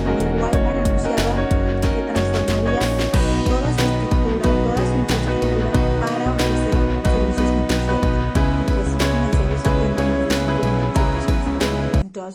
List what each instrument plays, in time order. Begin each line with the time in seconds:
Already playing: analog synth bass F#1, string section D#3 A#3 F#4, grand piano C#4 D#4 F#4 A#4
0.06 grand piano C#4 D#4 F#4 A#4
0.20 analog synth bass E1, closed hi-hat
0.52 analog synth bass F#1, grand piano C#4 D#4 F#4 C#5, kick, closed hi-hat
0.85 kick, closed hi-hat
1.04 grand piano C#4 D#4 F#4 A#4
1.18 analog synth bass F#1, snare, closed hi-hat
1.36 grand piano C#4 D#4 F#4 C#5
1.51 analog synth bass F#1, kick, closed hi-hat
1.83 grand piano C#4 D#4 F#4 A#4, kick, snare, closed hi-hat
2.15 analog synth bass F#1, grand piano C#4 D#4 F#4 C#5, snare, closed hi-hat
2.34 snare
2.48 analog synth bass F#1, snare, closed hi-hat
2.65 grand piano C#4 D#4 F#4 C#5
2.81 analog synth bass A#1, snare, open hi-hat
2.99 snare
3.13 analog synth bass B1, steel-string acoustic guitar B2 D#3 F#3 B3 D#4 B4, grand piano B2 B3 D#4 F#4 B4, string section D#3 B3 F#4, kick, crash, ride
3.45 steel-string acoustic guitar F#3 B3 D#4 B4, kick, ride
3.65 analog synth bass B1
3.77 analog synth bass B1, steel-string acoustic guitar B2 D#3 F#3 B3 D#4 B4, grand piano B3 D#4 F#4 B4, snare, ride
4.11 analog synth bass B1, steel-string acoustic guitar F#3 B3 D#4 B4, kick, ride
4.43 analog synth bass B1, steel-string acoustic guitar F#3 B3 D#4 B4, grand piano B3 D#4 F#4 B4, kick, ride
4.75 analog synth bass B1, steel-string acoustic guitar F#3 B3 D#4 B4, grand piano B3 D#4 F#4 G#4, ride
5.09 analog synth bass B1, steel-string acoustic guitar B2 D#3 F#3 B3 D#4 B4, snare, ride
5.27 grand piano B3 D#4 F#4 B4
5.41 analog synth bass A#1, steel-string acoustic guitar F#3 B3 D#4 B4, ride
5.73 analog synth bass B1, steel-string acoustic guitar B2 D#3 F#3 B3 D#4 B4, grand piano B2 B3 D#4 F#4 B4, kick, ride
6.06 steel-string acoustic guitar F#3 B3 D#4 B4, ride
6.26 analog synth bass B1
6.38 analog synth bass B1, steel-string acoustic guitar B2 D#3 F#3 B3 D#4 B4, grand piano B3 D#4 F#4 B4, snare, ride
6.72 analog synth bass B1, steel-string acoustic guitar F#3 B3 D#4 B4, kick, ride
7.03 analog synth bass B1, steel-string acoustic guitar F#3 B3 D#4, grand piano B3 D#4 F#4 B4, kick, ride
7.08 steel-string acoustic guitar B4
7.36 analog synth bass B1, steel-string acoustic guitar F#3 B3 D#4 B4, grand piano B3 D#4 F#4 B4, ride
7.69 analog synth bass B1, steel-string acoustic guitar B2 D#3 F#3 B3 D#4 B4, snare, ride
7.88 grand piano B3 D#4 F#4 B4
8.02 analog synth bass B1, steel-string acoustic guitar F#3 B3 D#4 B4, kick, ride
8.35 analog synth bass C#2, steel-string acoustic guitar C#3 G#3 B3 E4 B4, grand piano C#3 C#4 E4 G#4 B4, string section C#3 E4, kick, ride
8.67 steel-string acoustic guitar B3 E4 B4, kick, ride
8.86 analog synth bass C#2
9.00 analog synth bass C#2, steel-string acoustic guitar C#3 G#3 B3 E4 B4, grand piano C#4 E4 G#4 C#5, snare, ride
9.33 analog synth bass C#2, steel-string acoustic guitar B3 E4 B4, kick, ride
9.65 analog synth bass C#2, steel-string acoustic guitar G#3 B3 E4 B4, grand piano C#4 E4 G#4 B4, kick, ride
9.97 analog synth bass C#2, steel-string acoustic guitar B3 E4 B4, grand piano C#4 E4 G#4 C#5, ride
10.30 analog synth bass C#2, steel-string acoustic guitar C#3 G#3 B3 E4 B4, snare, ride
10.47 grand piano C#4 E4 G#4 B4
10.63 analog synth bass B1, steel-string acoustic guitar B3 E4 B4, ride
10.95 analog synth bass C#2, steel-string acoustic guitar C#3 G#3 B3 E4 B4, grand piano C#3 C#4 E4 G#4 A#5, kick, ride
11.28 steel-string acoustic guitar B3 E4 B4, kick, ride
11.46 analog synth bass C#2
11.60 analog synth bass C#2, steel-string acoustic guitar C#3 G#3 B3 E4 B4, grand piano C#4 D#4 G#4 B4, snare, ride
11.67 grand piano E4
11.93 analog synth bass C#2, steel-string acoustic guitar B3 E4 B4, kick, ride